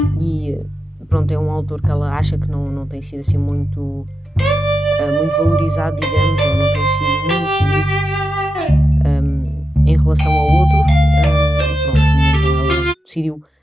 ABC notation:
X:1
M:12/8
L:1/16
Q:3/8=55
K:Gdor
V:1 name="Overdriven electric guitar"
z24 | d8- d c2 d2 c3 G8 | z8 g4 f2 d2 c2 A2 G2 F2 |]
V:2 name="Fingered electric bass" clef=bass
G,,,6 G,,,4 G,,,2 G,,,6 G,,,6 | G,,,6 G,,,4 G,,,2 G,,,6 G,,,6 | D,,6 D,,4 D,,2 D,,6 D,,6 |]